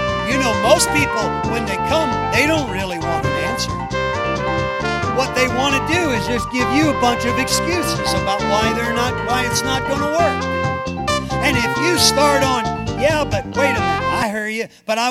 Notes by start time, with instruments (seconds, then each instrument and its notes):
Already playing: fingered electric bass B1, tenor saxophone G3, trumpet D5
0.07 nylon-string guitar F3 C4 F4 G4, clean electric guitar C6, muted conga, shekere
0.19 low agogo
0.30 fingered electric bass C2, nylon-string guitar G3 C4 E4 G4, tenor saxophone G3, trumpet C5, muted conga, shekere
0.53 nylon-string guitar C4 E4 G4, low agogo, shekere
0.64 fingered electric bass C2, nylon-string guitar C4 E4 G4, clean electric guitar C5, shekere
0.76 tenor saxophone G3, trumpet A#4, high conga, shekere
0.86 fingered electric bass C2, nylon-string guitar C4 E4 G4, clean electric guitar G5, low agogo
0.98 clean electric guitar C5, high conga, shekere
1.10 clean electric guitar C6
1.20 fingered electric bass D2, nylon-string guitar F3 A3 D4 A4, trumpet A4, clean electric guitar F5, muted conga, low agogo, shekere
1.24 tenor saxophone F3
1.33 clean electric guitar A4
1.42 fingered electric bass D2, nylon-string guitar F3 A3 D4 A4, clean electric guitar A5, muted conga, high conga, low conga, shekere
1.47 tenor saxophone E3, trumpet G4
1.54 nylon-string guitar A3 D4 A4, clean electric guitar F5, shekere
1.66 tenor saxophone F3, clean electric guitar A4, trumpet A4, low agogo, shekere
1.77 fingered electric bass D2, clean electric guitar A5
1.88 nylon-string guitar F3 A3 D4 A4, muted conga, shekere
2.00 clean electric guitar A4, low agogo, shekere
2.10 fingered electric bass G1, nylon-string guitar A#3 D4 G4, clean electric guitar A#5, muted conga, shekere
2.22 clean electric guitar G5
2.33 nylon-string guitar A#3 D4 G4, clean electric guitar A#4, high conga, low agogo, shekere
2.45 fingered electric bass G1, nylon-string guitar D4 G4, shekere
2.55 clean electric guitar G5, high conga, shekere
2.67 fingered electric bass G1, nylon-string guitar D4 G4, clean electric guitar A#4, low agogo
2.78 clean electric guitar A#5, shekere
2.90 clean electric guitar G5, shekere
3.01 fingered electric bass F1, tenor saxophone C3, nylon-string guitar F3 C4 F4 G4, trumpet G4, muted clean electric guitar stroke, muted conga, low agogo, shekere
3.12 clean electric guitar G5
3.23 fingered electric bass F1, nylon-string guitar F3 C4 F4 G4, tenor saxophone G3, trumpet C5, muted conga, high conga, shekere
3.34 nylon-string guitar C4 F4 G4, clean electric guitar C6
3.45 clean electric guitar G5, low agogo, shekere
3.57 fingered electric bass A#1, clean electric guitar C5
3.68 nylon-string guitar F3 C4 F4 G4, clean electric guitar C6, muted conga, shekere
3.79 clean electric guitar G5, low agogo
3.91 fingered electric bass C2, nylon-string guitar G3 C4 E4 G4, tenor saxophone G3, trumpet C5, muted conga, shekere
4.13 nylon-string guitar G3 C4 E4 G4, tenor saxophone A#3, trumpet D5, low agogo, shekere
4.24 fingered electric bass C2, nylon-string guitar C4 E4 G4, clean electric guitar C5, shekere
4.36 tenor saxophone G3, trumpet C5, high conga, shekere
4.47 fingered electric bass C2, nylon-string guitar C4 E4 G4, clean electric guitar G5, low agogo
4.57 clean electric guitar C5, high conga, shekere
4.69 muted clean electric guitar stroke
4.80 fingered electric bass D2, tenor saxophone D3, nylon-string guitar F3 A3 D4 A4, trumpet F4, muted clean electric guitar stroke, muted conga, low agogo, shekere
4.91 clean electric guitar D5
5.02 fingered electric bass D2, nylon-string guitar F3 A3 D4 A4, trumpet G4, clean electric guitar D6, muted conga, high conga, low conga, shekere
5.06 tenor saxophone E3
5.14 nylon-string guitar A3 D4 A4, clean electric guitar A5
5.25 tenor saxophone D3, trumpet F4, clean electric guitar D5, low agogo, shekere
5.37 fingered electric bass A1, clean electric guitar D6
5.47 tenor saxophone D3, nylon-string guitar F3 A3 D4 A4, trumpet F4, muted conga, shekere
5.59 clean electric guitar D5, low agogo
5.69 fingered electric bass G1, tenor saxophone D3, nylon-string guitar A#3 D4 G4, trumpet A4, clean electric guitar D6, muted conga, shekere
5.81 clean electric guitar A#5
5.91 nylon-string guitar A#3 D4 G4, trumpet A#4, clean electric guitar D5, high conga, low agogo, shekere
5.95 tenor saxophone G3
6.04 fingered electric bass G1, nylon-string guitar D4 G4, shekere
6.14 clean electric guitar A#5, high conga, shekere
6.25 fingered electric bass G1, nylon-string guitar D4 G4, clean electric guitar D5, low agogo
6.36 clean electric guitar D6, shekere
6.48 clean electric guitar A#5
6.59 fingered electric bass F1, nylon-string guitar F3 C4 F4 G4, trumpet G4, clean electric guitar C6, muted conga, low agogo, shekere
6.63 tenor saxophone C3
6.70 clean electric guitar G5
6.82 fingered electric bass F1, nylon-string guitar F3 C4 F4 G4, trumpet C5, muted conga, high conga, shekere
6.86 tenor saxophone G3
6.93 nylon-string guitar C4 F4 G4, clean electric guitar C6
7.04 clean electric guitar G5, low agogo, shekere
7.15 fingered electric bass F1, clean electric guitar C5
7.26 nylon-string guitar F3 C4 F4 G4, clean electric guitar C6, muted conga, shekere
7.38 clean electric guitar G5, low agogo
7.49 fingered electric bass C2, nylon-string guitar G3 C4 E4 G4, trumpet C5, muted conga, shekere
7.53 tenor saxophone G3
7.72 nylon-string guitar G3 C4 E4 G4, tenor saxophone A#3, trumpet D5, low agogo, shekere
7.83 fingered electric bass C2, nylon-string guitar C4 E4 G4, clean electric guitar C5, shekere
7.94 tenor saxophone G3, trumpet C5, high conga, shekere
8.06 fingered electric bass C#2, nylon-string guitar C4 E4 G4, clean electric guitar G5, low agogo
8.16 clean electric guitar C5, high conga, shekere
8.28 clean electric guitar C6
8.39 fingered electric bass D2, nylon-string guitar F3 A3 D4 A4, tenor saxophone F3, trumpet A4, muted clean electric guitar stroke, muted conga, low agogo, shekere
8.51 clean electric guitar D5
8.61 fingered electric bass D2, nylon-string guitar F3 A3 D4 A4, clean electric guitar D6, muted conga, high conga, low conga, shekere
8.73 nylon-string guitar D4, clean electric guitar A5, shekere
8.84 tenor saxophone A3, trumpet C5, clean electric guitar D5, low agogo, shekere
8.95 fingered electric bass A1, clean electric guitar D6
9.07 nylon-string guitar F3 A3 D4 A4, tenor saxophone G3, trumpet A#4, muted conga, shekere
9.18 clean electric guitar D5, low agogo
9.29 fingered electric bass G1, nylon-string guitar A#3 D4 G4, clean electric guitar D6, muted conga, shekere
9.40 clean electric guitar A#5
9.51 nylon-string guitar A#3 D4 G4, clean electric guitar D5, high conga, low agogo, shekere
9.63 fingered electric bass G1, nylon-string guitar D4 G4, shekere
9.74 muted clean electric guitar stroke, high conga, shekere
9.85 fingered electric bass D2, nylon-string guitar D4 G4, clean electric guitar D5, low agogo
9.96 trumpet A#4, clean electric guitar D6, low conga, shekere
10.18 fingered electric bass F2, nylon-string guitar F3 C4 F4 G4, trumpet G4, clean electric guitar C5, muted conga, shekere
10.31 clean electric guitar G5
10.41 nylon-string guitar F3 C4 F4 G4, trumpet C5, clean electric guitar C6, shekere
10.53 nylon-string guitar C4 F4 G4, clean electric guitar C5
10.63 clean electric guitar G5, muted conga, high conga, shekere
10.85 fingered electric bass F2, clean electric guitar C5, shekere
10.97 fingered electric bass C2, nylon-string guitar C4 F4 G4, clean electric guitar G5
11.08 fingered electric bass C2, nylon-string guitar C4 E4 G4, trumpet D5, clean electric guitar C6, muted conga, shekere
11.30 fingered electric bass C2, nylon-string guitar C4 E4 G4, trumpet C5, clean electric guitar G5, muted conga, high conga, shekere
11.41 nylon-string guitar E4 G4, clean electric guitar C6
11.53 trumpet A#4, high conga, shekere
11.64 fingered electric bass C3, clean electric guitar G5
11.74 fingered electric bass C3, nylon-string guitar C4 E4 G4, clean electric guitar C6, shekere
11.86 clean electric guitar C5
11.96 fingered electric bass D2, nylon-string guitar F3 A3 D4 A4, trumpet A4, clean electric guitar F5, muted conga, shekere
12.08 clean electric guitar A5
12.19 nylon-string guitar F3 A3 D4 A4, clean electric guitar A4, shekere
12.31 nylon-string guitar A3 D4 A4, clean electric guitar F5
12.42 clean electric guitar A5, muted conga, high conga, shekere
12.64 fingered electric bass D2, clean electric guitar F5, shekere
12.76 fingered electric bass A1, nylon-string guitar A3, clean electric guitar A5
12.86 fingered electric bass G1, nylon-string guitar A#3 D4 G4, clean electric guitar A#4, muted conga, shekere
12.98 clean electric guitar G5
13.09 fingered electric bass G1, nylon-string guitar A#3 D4 G4, clean electric guitar A#5, muted conga, high conga, shekere
13.20 nylon-string guitar D4 G4, clean electric guitar A#4
13.31 clean electric guitar G5, high conga, shekere
13.45 fingered electric bass G2
13.53 fingered electric bass G2, nylon-string guitar A#3 D4 G4, trumpet A#4, muted clean electric guitar stroke, shekere
13.65 clean electric guitar G5
13.75 fingered electric bass F1, nylon-string guitar F3 C4 F4 G4, trumpet G4, clean electric guitar C5, muted conga, shekere
13.87 clean electric guitar G5
13.98 nylon-string guitar F3 C4 F4 G4, trumpet C5, clean electric guitar C6
14.09 nylon-string guitar F4 G4, clean electric guitar C5
14.14 nylon-string guitar C4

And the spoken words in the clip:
you know, most people, when they come, they don't really want an answer. What they want to do is just give you a bunch of excuses about why they're not, why it's not going to work. And if you start on, yeah, but wait a minute, I hear you, but I